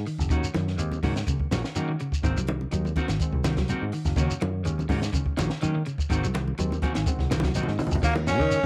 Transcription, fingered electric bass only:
0.19 0.28 F#1 medium
0.30 0.40 D#2 medium
0.55 0.79 F#2 medium
0.79 0.98 D#2 medium
1.03 1.22 G#2 medium
1.52 1.62 A#1 medium
1.76 1.95 D#3 medium
2.23 2.34 G#1 loud
2.37 2.65 C2 medium
2.72 2.91 D#2 medium
3.09 3.18 G#1 medium
3.33 3.71 C2 medium
3.82 3.91 G#2 medium
4.05 4.15 F#1 medium
4.16 4.27 D#2 loud
4.42 4.66 F#2 medium
4.66 4.85 D#2 medium
4.89 5.08 G#2 medium
5.39 5.49 A#1 medium
5.63 5.82 D#3 medium
6.10 6.20 G#1 loud
6.24 6.52 C2 medium
6.59 6.78 D#2 medium
6.96 7.05 G#1 medium
7.19 7.57 C2 medium
7.68 7.77 G#2 medium
7.92 8.01 F#1 medium
8.03 8.39 D#2 loud
8.39 8.58 D#3 medium

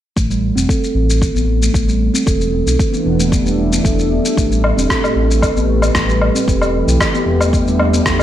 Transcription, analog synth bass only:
0.16 0.51 A1 medium
0.56 0.66 E1 medium
0.95 1.30 A1 medium
1.35 1.70 A1 medium
1.74 2.09 A1 medium
2.27 2.62 E1 medium
2.67 2.76 B1 medium
3.05 3.40 E1 medium
3.45 3.80 E1 medium
3.84 4.20 E1 medium
4.37 4.72 A1 medium
4.77 4.87 E1 medium
5.16 5.51 A1 loud
5.56 5.90 A1 medium
5.95 6.30 A1 medium
6.47 6.83 E1 medium
6.87 6.97 B1 medium
7.26 7.61 E1 medium
7.66 8.01 E1 medium
8.05 8.23 E1 medium

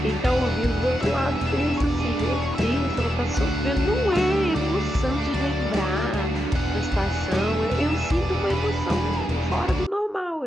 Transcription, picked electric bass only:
0.00 0.16 D2 loud
0.25 0.55 E1 loud
0.63 0.94 E1 medium
1.03 1.33 E1 loud
1.41 1.72 E1 loud
1.80 2.11 E1 medium
2.20 2.51 E1 medium
2.59 2.90 E1 loud
2.98 3.29 E1 loud
3.37 3.68 D2 medium
3.77 4.08 D2 medium
4.16 4.47 D2 medium
4.56 4.87 D2 medium
4.95 5.26 D2 medium
5.34 5.65 D2 medium
5.75 6.05 D2 medium
6.14 6.45 D2 medium
6.53 6.84 E1 medium
6.92 7.23 E1 medium
7.32 7.63 E1 medium
7.72 8.02 E1 loud
8.11 8.42 E1 medium
8.51 8.82 E1 medium
8.90 9.21 E1 medium
9.29 9.60 E1 medium
9.69 9.87 D2 loud

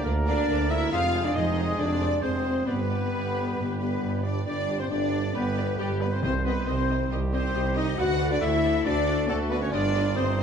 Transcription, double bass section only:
0.05 0.44 D2 medium
0.49 0.87 D2 loud
0.92 1.31 F2 loud
1.36 1.74 F2 medium
1.79 2.18 F2 medium
2.23 2.62 F2 medium
2.67 3.07 G2 medium
3.12 3.51 G2 medium
3.56 3.96 G2 medium
4.01 4.41 G2 medium
4.46 4.85 G2 medium
4.90 5.29 G2 medium
5.34 5.73 G2 medium
5.78 6.17 G2 medium
6.23 6.61 C2 medium
6.66 7.05 C2 medium
7.10 7.49 C2 medium
7.55 7.93 C2 medium
7.98 8.36 D2 loud
8.41 8.80 D2 loud
8.85 9.23 D2 loud
9.28 9.67 D2 loud
9.72 10.11 G1 loud
10.17 10.43 G1 medium

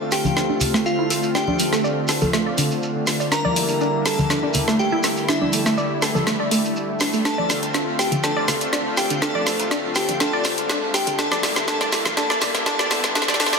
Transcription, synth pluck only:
0.25 0.36 D3 medium
0.37 0.45 D4 medium
0.50 0.54 D4 medium
0.74 0.85 A3 loud
0.99 1.03 E4 medium
1.10 1.15 A4 medium
1.35 1.43 D4 medium
1.48 1.52 D4 medium
1.60 1.64 A3 medium
1.73 1.83 A3 loud
1.84 1.92 D5 medium
2.09 2.14 A4 medium
2.22 2.32 A4 medium
2.33 2.45 A3 medium
2.46 2.53 D5 medium
2.58 2.70 D3 medium
3.20 3.27 D5 medium
3.32 3.37 D4 medium
3.45 3.52 D5 loud
3.81 3.86 D4 medium
4.19 4.29 D3 medium
4.30 4.38 D4 medium
4.43 4.47 D4 medium
4.68 4.78 A3 loud
4.92 4.97 E4 loud
5.04 5.09 A4 medium
5.29 5.36 D4 medium
5.42 5.46 D4 medium
5.53 5.58 A3 medium
5.66 5.77 A3 loud
5.78 5.86 D5 medium
6.02 6.07 A4 medium
6.15 6.26 A4 medium
6.27 6.39 A3 medium
6.40 6.47 D5 medium
6.51 6.63 A3 medium
7.01 7.09 D4 medium
7.14 7.21 A3 medium
7.25 7.30 D4 medium
7.38 7.45 D5 medium
7.74 7.79 D4 medium
8.12 8.22 D3 medium
8.24 8.28 D4 medium
8.37 8.44 D5 loud
8.73 8.78 D4 medium
9.10 9.20 D3 medium
9.22 9.27 D4 medium
9.35 9.42 D5 loud
9.71 9.76 D4 medium
10.09 10.18 D3 medium
10.20 10.25 D4 medium
10.33 10.40 D5 loud
10.69 10.74 D4 medium
11.07 11.17 D3 medium
11.19 11.23 D4 medium
11.32 11.39 D5 loud
11.68 11.73 D4 medium
11.81 11.88 D5 loud
12.17 12.22 D4 medium
12.30 12.37 D5 loud
12.66 12.71 D4 medium
12.79 12.86 D5 loud
13.15 13.20 D4 medium
13.28 13.35 D5 loud
13.40 13.45 D4 medium
13.53 13.59 D5 loud

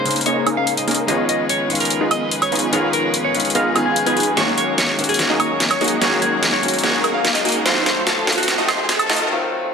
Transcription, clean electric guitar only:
0.00 0.19 C5 medium
0.26 0.50 C#5 medium
0.57 0.73 F5 medium
0.78 1.01 D#5 medium
1.08 1.24 D#5 loud
1.29 1.45 D#5 medium
1.50 1.73 C#5 medium
1.81 2.04 A#4 medium
2.11 2.35 D#5 medium
2.43 2.66 C#5 medium
2.73 2.89 A#4 medium
2.94 3.17 A#4 medium
3.25 3.48 C#5 medium
3.55 3.79 A#4 medium
3.86 4.01 G#4 medium
4.06 4.30 G#4 medium
4.37 4.53 C#5 loud
4.58 4.73 C#5 medium
4.78 5.02 C#5 medium
5.09 5.33 G#4 loud
5.40 5.63 C#5 loud
5.71 5.94 C#5 medium
6.02 6.17 G#4 medium
6.22 6.45 G#4 medium
6.53 6.76 C#5 medium
6.83 7.07 C#5 medium
7.14 7.30 F5 medium
7.35 7.58 D#5 medium
7.66 7.81 C5 loud
7.86 8.02 C5 medium
8.07 8.30 A4 medium
8.38 8.61 F#4 loud
8.68 8.92 C5 loud
8.99 9.23 A4 loud

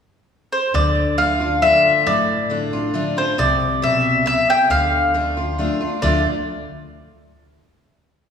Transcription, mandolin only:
0.53 0.74 C5 medium
0.75 1.15 D5 medium
1.18 1.62 F5 medium
1.62 2.07 E5 medium
2.07 3.13 D5 medium
3.18 3.37 C5 medium
3.39 3.84 D5 loud
3.83 4.26 E5 medium
4.27 4.49 E5 loud
4.50 4.69 G5 loud
4.71 5.55 F5 loud
6.02 6.24 D5 medium

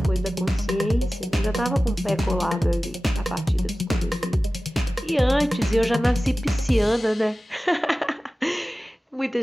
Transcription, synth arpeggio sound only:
0.05 0.09 F#3 loud
0.16 0.20 F#3 medium
0.26 0.31 F#3 medium
0.37 0.43 F#3 medium
0.48 0.54 F#3 medium
0.59 0.61 G#3 loud
0.69 0.73 F#3 medium
0.80 0.84 E3 medium
0.90 0.93 F#3 medium
1.01 1.06 F#3 loud
1.12 1.18 G#3 medium
1.23 1.29 F#3 medium
1.33 1.38 F#3 loud
1.44 1.48 F#3 medium
1.55 1.59 F#3 medium
1.66 1.72 F#3 medium
1.76 1.83 F#3 medium
1.87 1.90 G#3 loud
1.97 2.02 F#3 medium
2.09 2.13 E3 medium
2.19 2.22 F#3 medium
2.30 2.34 F#3 loud
2.40 2.47 G#3 medium
2.51 2.58 F#3 medium
2.62 2.66 F#3 loud
2.73 2.77 F#3 medium
2.83 2.88 F#3 medium
2.94 3.01 F#3 medium
3.05 3.11 F#3 medium
3.16 3.18 G#3 loud
3.26 3.31 F#3 medium
3.37 3.41 E3 medium
3.47 3.50 F#3 medium
3.59 3.63 F#3 loud
3.69 3.76 G#3 medium
3.80 3.86 F#3 medium
3.90 3.95 F#3 loud
4.01 4.06 F#3 medium
4.12 4.16 F#3 medium
4.23 4.29 F#3 medium
4.33 4.40 F#3 medium
4.44 4.47 G#3 loud
4.55 4.59 F#3 medium
4.66 4.70 E3 medium
4.76 4.79 F#3 medium
4.87 4.91 F#3 loud
4.97 5.04 G#3 medium
5.09 5.15 F#3 medium
5.19 5.23 F#3 loud
5.30 5.34 F#3 medium
5.40 5.45 F#3 medium
5.51 5.58 F#3 medium
5.62 5.68 F#3 medium
5.73 5.75 G#3 loud
5.83 5.88 F#3 medium
5.94 5.98 E3 medium
6.04 6.07 F#3 medium
6.16 6.20 F#3 loud
6.26 6.29 F#3 medium
6.37 6.40 G#3 medium
6.47 6.50 A3 medium
6.59 6.61 C#4 loud
6.69 6.89 F#3 medium

